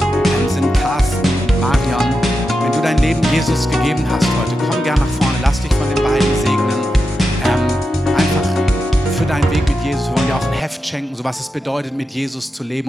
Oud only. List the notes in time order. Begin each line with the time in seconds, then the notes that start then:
0.01 G#4
0.76 F#4
2.00 G#4
2.50 F4
3.24 D#4
3.74 F#4
4.24 F4
4.73 D#4
5.97 G#4
6.46 F4
7.45 D#4